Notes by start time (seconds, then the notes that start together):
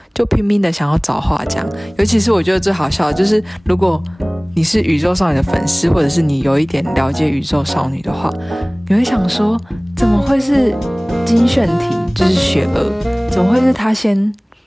1.45 F2 A3 D4 G4 C5 E5
1.62 A#3 D#4 G#4 C#5 F5
2.00 F2
2.55 F2
3.10 F2 C4 F4 A#4 D#5 F#5
3.66 F2
4.20 F2 G#3 C#4 F#4 C5 D#5
4.75 F2
5.31 F2
5.47 C#4 F#4 B4 F5 A#5
5.85 F2 A3 D4 G4 C5 F5
6.02 A#3 D#4 G#4 C#5 F#5
6.41 F2
6.85 C#4 F#4 B4 F5 A#5
6.96 F2
7.12 B3 F4 A#4 D#5 G#5
7.51 F2
7.68 C#4 F#4 B4 F5 A#5
8.06 F2 A3 D4 G4 C5 F5
8.22 A#3 D#4 G#4 C#5 F#5
8.50 A#3 D#4 G#4 C#5 F#5
8.61 F2
9.06 A#3 D#4 G#4 C#5 F#5
9.16 F2
9.33 B3 F4 A#4 D#5 G#5
9.71 F2
9.98 A#1 F4, open hi-hat
10.17 C#4
10.26 B1, closed hi-hat
10.42 C4, open hi-hat
10.54 C#2 G#3, open hi-hat
10.71 F3 A#3 D#4 G#4 C5
10.81 F2 A#3, closed hi-hat
10.98 open hi-hat
11.09 F2 F3 A#3 D#4 G#4 C5, open hi-hat
11.36 D#3 G#3 C4 C#4 F#4 A#4, closed hi-hat
11.52 C#4, open hi-hat
11.64 A#2 F4, open hi-hat
11.91 closed hi-hat
12.07 A2, open hi-hat
12.18 F2 G#3 C#4 F4 F#4 C5 D#5, open hi-hat
12.35 C#4, snare, ride
12.46 G#3 C#4 F#4 C5 D#5
12.62 C4, open hi-hat
12.73 C#2 G#3, open hi-hat
13.01 B1 A#3, closed hi-hat
13.17 open hi-hat
13.28 F2 A#3, open hi-hat
13.56 G#3 C4 C#4 F#4 C5 D#5, closed hi-hat